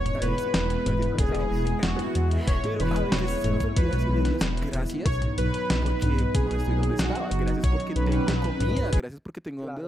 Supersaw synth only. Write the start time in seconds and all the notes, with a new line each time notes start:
Already playing: C#5
0.22 B4
1.19 G#4
1.83 F#4
2.48 C#5
2.80 B4
3.12 C#5
3.77 B4
5.06 C#5
5.38 B4
6.34 G#4
6.99 F#4
7.64 C#5
7.96 B4
8.93 G#4